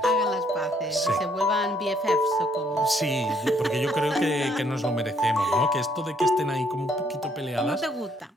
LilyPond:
\new Staff \with { instrumentName = "Music box" } { \time 3/4 \key d \major \tempo 4 = 88 << { b''4. cis'''8 b''4 | b''4 a''4 r4 | fis''4. a''16 cis'''16 b''4 | a''4. g''8 fis''4 | } \\ { \tuplet 3/2 { b'8 fis''8 d''8 e''8 d''8 fis''8 d''8 fis''8 d''8 } | \tuplet 3/2 { a'8 a''8 d''8 e''8 d''8 a''8 a'8 cis''8 <cis'' a''>8 } | d'4 <d'' fis''>4 <d'' fis''>4 | fis'4 <d'' fis''>4 d''4 | } >> }